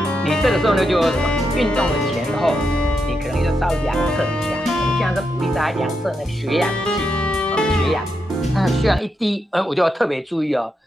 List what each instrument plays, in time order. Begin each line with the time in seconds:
Already playing: upright bass G2
0.04 baritone saxophone C#3, tenor saxophone C#4, closed hi-hat
0.25 baritone saxophone D#3, open hi-hat
0.29 tenor saxophone D#4
0.38 upright bass A#1, baritone saxophone D3, kick, open hi-hat
0.43 tenor saxophone D4
0.63 baritone saxophone F2, grand piano F3 A#3 D4 G#4, tenor saxophone F3
0.77 baritone saxophone G#2, tenor saxophone G#3, closed hi-hat
1.00 baritone saxophone C3, tenor saxophone C4, muted upright bass stroke, snare, open hi-hat
1.13 upright bass F1, baritone saxophone D3, tenor saxophone D4, kick, open hi-hat
1.36 baritone saxophone F2, grand piano F3 A#3 D4 A#4, snare
1.41 tenor saxophone F3
1.50 baritone saxophone G#2, tenor saxophone G#3, closed hi-hat
1.74 baritone saxophone C3, tenor saxophone C4, open hi-hat
1.86 upright bass A#1, baritone saxophone D3, grand piano F3 A#3 D4 G#4, tenor saxophone D4, kick, open hi-hat
2.00 snare
2.09 baritone saxophone F2, tenor saxophone F3, snare
2.24 baritone saxophone G#2, tenor saxophone G#3, closed hi-hat
2.48 baritone saxophone D3, grand piano F3 A#3 D4 G#4, tenor saxophone D4, open hi-hat
2.60 upright bass F1, kick, open hi-hat
2.84 kick
2.97 closed hi-hat
3.20 upright bass C2, open hi-hat
3.32 upright bass F1, grand piano F3 C4 D#4 A4, kick, open hi-hat
3.69 baritone saxophone D#3, tenor saxophone D#4, closed hi-hat
3.93 grand piano F3 C4 D#4 C5, baritone saxophone F3, tenor saxophone F4, open hi-hat
4.06 upright bass A1, baritone saxophone D#3, tenor saxophone D#4, kick, open hi-hat
4.41 upright bass G1, closed hi-hat
4.66 baritone saxophone F3, tenor saxophone F4, snare, ride
4.78 upright bass C2
5.14 upright bass C3, closed hi-hat
5.39 grand piano F3 C4 D#4 A4, open hi-hat
5.51 upright bass A1, kick, open hi-hat
5.75 grand piano F3 C4 D#4 A4
5.89 closed hi-hat
6.13 open hi-hat
6.25 upright bass A#1, kick, open hi-hat
6.47 grand piano F3 A#3 D4 G#4
6.61 baritone saxophone G3, tenor saxophone G4, closed hi-hat
6.83 baritone saxophone G#3, tenor saxophone G#4, muted upright bass stroke, open hi-hat
6.97 upright bass D#2, baritone saxophone G3, tenor saxophone G4, kick, open hi-hat
7.32 upright bass E2, closed hi-hat
7.56 grand piano D#3 A3 C4 F4, baritone saxophone A3, tenor saxophone A4, open hi-hat
7.69 upright bass F2, kick, open hi-hat
8.06 closed hi-hat
8.29 grand piano D#3 A3 C4 F4, open hi-hat
8.42 upright bass C2, snare
8.63 grand piano D#3 A3 C4 F4, snare
8.78 mid tom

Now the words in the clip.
你这个时候呢，就什么运动的前后，你可能要稍微量测一下。我们现在是鼓励大家量测那个血氧计啊，血氧，它的血氧一低，呃，我就要特别注意哦。